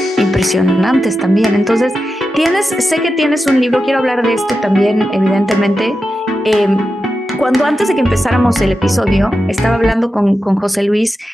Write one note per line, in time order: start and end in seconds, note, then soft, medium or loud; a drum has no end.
0.00 0.16 F#4 medium
0.17 0.33 C#4 loud
0.17 0.33 E4 medium
0.17 0.33 F#4 medium
0.17 0.70 F#4 medium
0.17 0.33 A4 loud
0.43 0.58 C#4 medium
0.43 0.58 E4 medium
0.43 0.58 F#4 medium
0.43 0.59 A4 medium
0.43 finger snap loud
0.68 0.84 C#4 medium
0.68 0.84 E4 medium
0.68 0.93 E4 medium
0.68 0.84 F#4 medium
0.68 0.84 A4 medium
0.93 1.09 C#4 medium
0.93 1.09 E4 medium
0.93 1.46 E4 medium
0.93 1.09 F#4 medium
0.93 1.09 A4 medium
1.19 1.34 C#4 medium
1.19 1.35 E4 medium
1.19 1.35 F#4 medium
1.19 1.35 A4 medium
1.44 1.60 C#4 medium
1.44 1.60 E4 medium
1.44 1.70 F#4 medium
1.44 1.60 F#4 medium
1.44 1.60 A4 loud
1.44 finger snap loud
1.70 1.85 C#4 medium
1.70 1.86 E4 medium
1.70 1.86 F#4 medium
1.70 1.96 G#4 medium
1.70 1.86 A4 medium
1.95 2.11 C#4 loud
1.95 2.11 E4 medium
1.95 2.11 F#4 medium
1.95 2.20 A4 medium
1.95 2.11 A4 loud
2.21 2.36 C#4 loud
2.21 2.36 E4 medium
2.21 2.36 F#4 medium
2.21 2.36 A4 loud
2.21 2.26 B4 medium
2.34 2.73 C#5 medium
2.46 2.62 C#4 medium
2.46 2.62 E4 medium
2.46 2.62 F#4 medium
2.46 2.62 A4 medium
2.46 finger snap loud
2.72 2.87 C#4 medium
2.72 2.87 E4 medium
2.72 2.95 F#4 medium
2.72 2.87 F#4 medium
2.72 2.87 A4 medium
2.97 3.12 C#4 medium
2.97 3.13 E4 medium
2.97 3.47 E4 medium
2.97 3.13 F#4 medium
2.97 3.13 A4 medium
3.22 3.38 C#4 medium
3.22 3.38 E4 medium
3.22 3.38 F#4 medium
3.22 3.38 A4 medium
3.47 3.63 C#4 medium
3.47 3.63 E4 medium
3.47 3.63 F#4 medium
3.47 3.55 F#4 medium
3.47 3.64 A4 loud
3.47 finger snap loud
3.73 4.14 B3 medium
3.73 4.15 C#4 medium
3.73 4.15 E4 medium
3.73 3.99 G#4 medium
3.73 4.15 G#4 medium
3.99 4.24 A4 medium
4.24 4.40 B3 medium
4.24 4.40 C#4 medium
4.24 4.40 E4 medium
4.24 4.40 G#4 loud
4.24 4.37 B4 medium
4.38 4.72 G#4 medium
4.49 4.65 B3 medium
4.49 4.65 C#4 medium
4.49 4.65 E4 medium
4.49 4.65 B4 medium
4.49 finger snap loud
4.75 4.91 B3 medium
4.75 4.91 C#4 medium
4.75 4.91 E4 medium
4.75 5.01 F#4 medium
4.75 4.91 G#4 medium
5.01 5.16 B3 medium
5.01 5.16 C#4 medium
5.01 5.16 E4 medium
5.01 5.51 G#4 medium
5.01 5.16 G#4 medium
5.26 5.41 B3 medium
5.26 5.41 C#4 medium
5.26 5.42 E4 medium
5.26 5.42 G#4 medium
5.51 5.67 B3 medium
5.51 5.67 C#4 medium
5.51 5.67 E4 medium
5.51 5.67 F#4 loud
5.51 5.75 C#5 medium
5.51 finger snap loud
5.77 6.18 A3 medium
5.77 6.18 B3 medium
5.77 6.18 E4 medium
5.77 6.18 F#4 medium
5.77 6.02 B4 medium
6.02 6.49 A4 medium
6.27 6.43 A3 loud
6.27 6.43 B3 medium
6.27 6.43 E4 medium
6.27 6.43 F#4 loud
6.53 6.69 A3 medium
6.53 6.69 B3 medium
6.53 6.69 E4 medium
6.53 6.69 F#4 medium
6.53 7.05 G#4 medium
6.53 finger snap loud
6.78 6.94 A3 medium
6.78 6.94 B3 medium
6.78 6.94 E4 medium
6.78 6.94 F#4 medium
7.04 7.19 A3 medium
7.04 7.19 B3 medium
7.04 7.20 E4 medium
7.04 7.56 F#4 medium
7.04 7.20 F#4 medium
7.29 7.45 A3 medium
7.29 7.45 B3 medium
7.29 7.45 E4 medium
7.29 7.45 F#4 medium
7.29 finger snap medium
7.54 7.70 A3 medium
7.54 7.70 B3 medium
7.54 7.70 E4 medium
7.54 7.80 G#4 medium
7.54 7.70 A4 loud
7.54 finger snap loud
7.80 7.96 A3 medium
7.80 7.96 B3 medium
7.80 7.96 E4 medium
7.80 7.96 G#4 medium
7.80 8.04 A4 medium
8.05 8.22 F#1 loud
8.05 8.21 A3 medium
8.05 8.21 C#4 medium
8.05 8.21 E4 medium
8.05 8.21 F#4 loud
8.05 8.30 C#5 loud
8.31 8.40 F#2 medium
8.31 8.46 A3 loud
8.31 8.46 C#4 medium
8.31 8.47 E4 medium
8.31 8.47 F#4 loud
8.31 8.81 C#5 loud
8.44 8.52 F#2 medium
8.56 8.73 F#1 loud
8.56 8.72 A3 medium
8.56 8.72 C#4 medium
8.56 8.72 E4 medium
8.56 8.72 F#4 medium
8.56 finger snap loud
8.82 8.98 F#2 loud
8.82 8.97 A3 medium
8.82 8.97 C#4 medium
8.82 8.97 E4 medium
8.82 8.98 F#4 medium
8.82 8.89 B4 medium
9.07 9.24 F#1 loud
9.07 9.23 A3 medium
9.07 9.23 C#4 medium
9.07 9.23 E4 medium
9.07 9.23 F#4 medium
9.07 9.14 A4 loud
9.32 9.49 F#2 loud
9.32 9.48 A3 medium
9.32 9.48 C#4 medium
9.32 9.48 E4 medium
9.32 9.58 F#4 medium
9.32 9.48 F#4 medium
9.58 9.75 B1 medium
9.58 9.73 A3 medium
9.58 9.74 C#4 medium
9.58 9.74 E4 medium
9.58 9.74 F#4 loud
9.58 9.83 G#4 medium
9.58 finger snap loud
9.83 9.92 G#1 loud
9.83 9.92 A3 medium
9.83 9.92 C#4 medium
9.83 9.92 E4 medium
9.83 9.92 A4 medium
9.83 9.92 A4 loud